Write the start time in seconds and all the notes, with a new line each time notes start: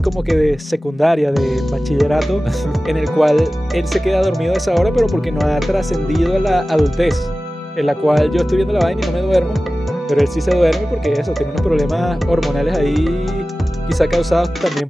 Already playing: E3 G3 B3 G4
0.00 E1
0.05 closed hi-hat
0.12 closed hi-hat
0.30 D1, kick, cross-stick, closed hi-hat
1.32 D3 A3
1.36 B1 B3 F#4 B4 F#5 A5 D6, kick, closed hi-hat, crash
1.58 closed hi-hat
1.68 A1, closed hi-hat
1.84 B1
2.00 B1 A4, kick, cross-stick, closed hi-hat
2.21 D5, snare
2.53 B4, closed hi-hat
2.64 A4
2.75 B1, kick, closed hi-hat
2.85 A4, cross-stick
3.07 F#3 B4, closed hi-hat
3.28 closed hi-hat
3.38 B1, kick, closed hi-hat
3.46 closed hi-hat
3.53 closed hi-hat
3.70 D5, cross-stick, closed hi-hat
3.92 E5, snare, closed hi-hat
4.24 B2 D5, closed hi-hat
4.34 E5, closed hi-hat
4.45 B1
4.55 D5, cross-stick, closed hi-hat
4.73 E1 E3 G3 B4 E5 G5 E6, kick, closed hi-hat
4.79 B3 G4
4.98 closed hi-hat
5.09 B2, closed hi-hat
5.25 E1
5.41 E1 A4, kick, cross-stick, closed hi-hat
5.62 B4, snare
5.94 G4, closed hi-hat
6.05 F#4
6.15 E1, kick, closed hi-hat
6.26 F#4, cross-stick
6.47 G4, closed hi-hat
6.69 closed hi-hat
6.79 E1, kick, closed hi-hat
6.86 closed hi-hat
6.93 closed hi-hat
7.11 D1 B4, kick, cross-stick, closed hi-hat
7.96 G4
8.13 D3 A3
8.17 B1 B3 F#4 B4 F#5 A5 D6, kick, closed hi-hat
8.39 closed hi-hat
8.49 A1, closed hi-hat
8.65 B1
8.81 B1 A4, kick, cross-stick, closed hi-hat
9.02 D5, snare
9.34 B4, closed hi-hat
9.45 A4
9.56 B1, kick, closed hi-hat
9.66 A4, cross-stick
9.87 F#3 B4, closed hi-hat
10.09 closed hi-hat
10.19 B1, kick, closed hi-hat
10.26 closed hi-hat
10.34 closed hi-hat
10.51 D5, cross-stick, closed hi-hat
10.73 E5, snare, closed hi-hat
11.04 B2 D5, closed hi-hat
11.15 E5, closed hi-hat
11.26 B1
11.36 D5, cross-stick, closed hi-hat
11.54 E1 E3 G3 B4 E5 G5 E6, kick, closed hi-hat
11.59 B3 G4
11.79 closed hi-hat
11.90 B2, closed hi-hat
12.05 E1
12.21 E1 A4, kick, cross-stick, closed hi-hat
12.43 B4, snare
12.75 G4, closed hi-hat
12.85 F#4
12.96 E1, kick, closed hi-hat
13.07 F#4, cross-stick
13.28 G4, closed hi-hat
13.49 closed hi-hat
13.60 E1, kick, closed hi-hat
13.67 closed hi-hat
13.74 closed hi-hat
13.92 D1 B4, kick, cross-stick, closed hi-hat
14.13 snare, closed hi-hat
14.24 B1
14.45 closed hi-hat
14.56 snare, closed hi-hat
14.61 snare
14.66 snare
14.71 snare
14.76 G4, snare, open hi-hat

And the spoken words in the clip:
como que de secundaria, de bachillerato, en el cual él se queda dormido a esa hora, pero porque no ha trascendido a la adultez, en la cual yo estoy viendo la vaina y no me duermo, pero él sí se duerme porque eso, tiene unos problemas hormonales ahí, quizá causados también